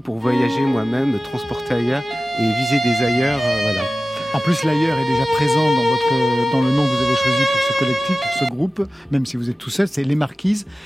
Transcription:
0.23 C#4 A#4
0.67 G#4
2.11 F5
3.39 D#5
3.82 C#5
4.63 A#4
6.63 C#5
8.22 F5

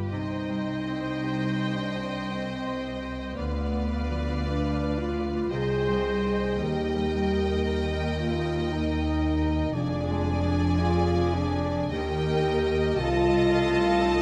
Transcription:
Already playing: G2 D3 D4 F4 G4 B4 D5 G5
0.10 C2 C3 D#4 C5 D#5 G5
0.49 G3
0.88 C4
1.24 G4
1.59 C5
1.75 D4
1.96 G4
2.30 C4 G5
2.67 C5
3.02 G4
3.36 D2 D3 B3 B4 D5 F5
3.75 D4
4.11 F3
4.46 D4 F4
4.82 B4
4.98 F4
5.18 F4
5.51 C2 C3 G#4 C5 D#5 G5
5.88 G3
6.23 D#4 C5
6.58 D#2 D#3 G4 A#4
6.96 G3
7.31 D#4
7.66 A#4
8.02 G4
8.18 F4
8.37 D#5
8.72 D#4 A#5
9.07 D#5
9.42 G4
9.73 F1 F2 F3 D4 G#4 D5 G#5
10.10 G#3
10.45 D4
10.80 F4 G#4
11.17 D4
11.34 D4
11.56 D5
11.91 D#2 D#3 G4 A#4 D#5 G5
12.30 D#4
12.65 D#4 G4
12.98 C2 C3 F4 A4 A5
13.34 C4
13.69 A3
14.05 D#4

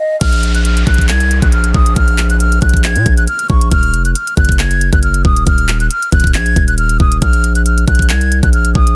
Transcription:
0.00 D#5
0.21 A#1 F6, kick, closed hi-hat, crash, downlifter
0.32 closed hi-hat
0.43 closed hi-hat
0.55 F#6, closed hi-hat
0.65 F6, closed hi-hat
0.77 closed hi-hat
0.87 A#1 F#6, kick, closed hi-hat
0.94 closed hi-hat
0.98 kick, closed hi-hat
1.09 C2 G#6, clap, closed hi-hat
1.20 closed hi-hat
1.31 closed hi-hat
1.42 A#1 F#6, kick, closed hi-hat
1.52 F6, closed hi-hat
1.64 closed hi-hat
1.74 A#1 D#6, kick
1.86 closed hi-hat
1.96 A#1 F6, kick, closed hi-hat
2.08 closed hi-hat
2.18 clap, closed hi-hat
2.30 F#6, closed hi-hat
2.40 F6, closed hi-hat
2.52 closed hi-hat
2.62 A#1 F#6, kick, closed hi-hat
2.69 closed hi-hat
2.74 kick, closed hi-hat
2.84 G#6, clap, closed hi-hat
2.96 A#2, closed hi-hat
3.06 A#1, kick, closed hi-hat
3.17 F#6, closed hi-hat
3.27 F6, closed hi-hat
3.39 closed hi-hat
3.50 A#1 C#6, kick
3.61 closed hi-hat
3.71 D#1 F6, kick, closed hi-hat
3.83 closed hi-hat
3.93 F1, closed hi-hat
4.05 F#6, closed hi-hat
4.15 F6, closed hi-hat
4.27 closed hi-hat
4.37 F#1 F#6, kick, closed hi-hat
4.45 closed hi-hat
4.49 kick, closed hi-hat
4.59 G#6, clap, closed hi-hat
4.71 closed hi-hat
4.81 closed hi-hat
4.93 F#1 F#6, kick, closed hi-hat
5.03 F6, closed hi-hat
5.14 closed hi-hat
5.25 D#1 D#6, kick
5.37 closed hi-hat
5.47 D#1 F6, kick, closed hi-hat
5.58 closed hi-hat
5.69 clap, closed hi-hat
5.80 F#6, closed hi-hat
5.90 F6, closed hi-hat
6.02 closed hi-hat
6.12 D#1 F#6, kick, closed hi-hat, open hi-hat
6.20 closed hi-hat
6.24 kick, closed hi-hat
6.34 A#1 G#6, clap, closed hi-hat
6.46 closed hi-hat
6.56 D#1, kick, closed hi-hat
6.68 F#6, closed hi-hat
6.78 F6, closed hi-hat
6.89 closed hi-hat
7.00 D#1 D#6, kick
7.12 closed hi-hat
7.22 A#1 F6, kick, closed hi-hat
7.33 closed hi-hat
7.44 closed hi-hat
7.55 F#6, closed hi-hat
7.66 F6, closed hi-hat
7.78 closed hi-hat
7.88 A#1 F#6, kick, closed hi-hat
7.95 closed hi-hat
7.99 kick, closed hi-hat
8.09 C2 G#6, clap, closed hi-hat
8.21 closed hi-hat
8.32 closed hi-hat
8.43 A#1 F#6, kick, closed hi-hat
8.53 F6, closed hi-hat
8.65 closed hi-hat
8.75 A#1 D#6, kick
8.87 closed hi-hat

